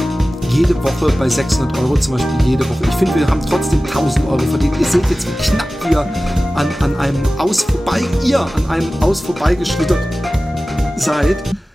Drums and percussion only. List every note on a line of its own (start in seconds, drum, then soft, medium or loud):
0.10 closed hi-hat medium
0.19 kick medium
0.19 closed hi-hat medium
0.19 shaker medium
0.42 closed hi-hat medium
0.42 shaker loud
0.54 closed hi-hat medium
0.64 kick loud
0.64 closed hi-hat medium
0.64 shaker medium
0.85 cross-stick medium
0.85 closed hi-hat loud
0.85 shaker loud
0.98 closed hi-hat medium
1.08 kick medium
1.08 cross-stick medium
1.08 closed hi-hat medium
1.08 shaker medium
1.30 closed hi-hat loud
1.30 shaker medium
1.41 closed hi-hat medium
1.51 kick loud
1.51 closed hi-hat medium
1.51 shaker medium
1.74 cross-stick medium
1.74 closed hi-hat medium
1.74 shaker medium
1.85 closed hi-hat medium
1.95 kick medium
1.95 closed hi-hat medium
1.95 shaker medium
2.18 closed hi-hat medium
2.18 shaker medium
2.29 closed hi-hat medium
2.39 kick loud
2.39 closed hi-hat medium
2.39 shaker medium
2.61 cross-stick loud
2.61 closed hi-hat medium
2.61 shaker medium
2.72 closed hi-hat medium
2.83 kick medium
2.83 cross-stick medium
2.83 closed hi-hat medium
2.83 shaker medium
3.06 closed hi-hat medium
3.18 closed hi-hat medium
3.28 kick loud
3.28 closed hi-hat medium
3.28 shaker medium
3.50 cross-stick medium
3.50 closed hi-hat medium
3.50 shaker medium
3.62 closed hi-hat medium
3.72 kick loud
3.72 closed hi-hat medium
3.72 shaker medium
3.84 cross-stick medium
3.94 closed hi-hat medium
3.94 shaker loud
4.06 closed hi-hat medium
4.16 kick loud
4.16 closed hi-hat medium
4.16 shaker medium
4.39 cross-stick medium
4.39 closed hi-hat medium
4.39 shaker medium
4.50 closed hi-hat medium
4.50 shaker soft
4.60 kick medium
4.60 closed hi-hat medium
4.60 shaker medium
4.72 cross-stick medium
4.82 snare medium
4.82 shaker medium
4.93 floor tom medium
5.03 kick loud
5.03 crash loud
5.03 shaker loud
5.25 closed hi-hat medium
5.25 shaker medium
5.37 closed hi-hat medium
5.37 shaker soft
5.47 kick medium
5.47 closed hi-hat medium
5.47 shaker loud
5.69 closed hi-hat medium
5.69 shaker medium
5.81 cross-stick medium
5.81 closed hi-hat medium
5.91 kick loud
5.91 closed hi-hat medium
5.91 shaker medium
6.14 closed hi-hat medium
6.14 shaker medium
6.26 cross-stick medium
6.26 closed hi-hat medium
6.36 kick medium
6.36 closed hi-hat medium
6.36 shaker medium
6.48 shaker soft
6.59 closed hi-hat medium
6.59 shaker medium
6.70 cross-stick medium
6.70 closed hi-hat soft
6.80 kick loud
6.80 closed hi-hat medium
6.80 shaker medium
7.02 closed hi-hat medium
7.02 shaker medium
7.14 closed hi-hat medium
7.14 shaker soft
7.24 kick medium
7.24 closed hi-hat medium
7.24 shaker loud
7.47 closed hi-hat medium
7.47 shaker medium
7.58 cross-stick medium
7.58 closed hi-hat medium
7.68 kick loud
7.68 closed hi-hat medium
7.68 shaker medium
7.90 closed hi-hat medium
7.90 shaker medium
8.02 cross-stick medium
8.02 closed hi-hat medium
8.12 kick medium
8.12 closed hi-hat medium
8.12 shaker medium
8.24 shaker soft
8.34 closed hi-hat medium
8.34 shaker medium
8.47 cross-stick medium
8.47 closed hi-hat medium
8.57 kick loud
8.57 closed hi-hat medium
8.57 shaker medium
8.80 closed hi-hat medium
8.80 shaker medium
8.92 closed hi-hat medium
9.01 kick medium
9.01 closed hi-hat medium
9.01 shaker medium
9.23 closed hi-hat medium
9.23 shaker medium
9.36 cross-stick medium
9.36 closed hi-hat medium
9.45 kick loud
9.45 closed hi-hat medium
9.45 shaker medium
9.68 closed hi-hat medium
9.68 shaker medium
9.79 cross-stick medium
9.79 closed hi-hat medium
9.89 kick medium
9.89 closed hi-hat medium
9.89 shaker medium
10.11 closed hi-hat medium
10.11 shaker medium
10.23 cross-stick medium
10.23 closed hi-hat medium
10.33 kick loud
10.33 closed hi-hat medium
10.33 shaker medium
10.46 shaker soft
10.57 closed hi-hat medium
10.57 shaker medium
10.67 cross-stick medium
10.67 closed hi-hat medium
10.67 shaker soft
10.78 kick medium
10.78 closed hi-hat medium
10.78 shaker medium
11.00 closed hi-hat medium
11.00 shaker medium
11.12 cross-stick medium
11.12 closed hi-hat medium
11.22 kick loud
11.22 closed hi-hat medium
11.22 shaker medium
11.35 shaker soft
11.44 closed hi-hat medium
11.44 shaker medium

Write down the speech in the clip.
jede Woche bei 600 Euro zum Beispiel jede Woche. Ich finde, wir haben trotzdem 1000 Euro verdient. Ihr seht jetzt, wie knapp wir an, an einem Aus vorbei, ihr an einem Aus vorbeigeschlittert seid.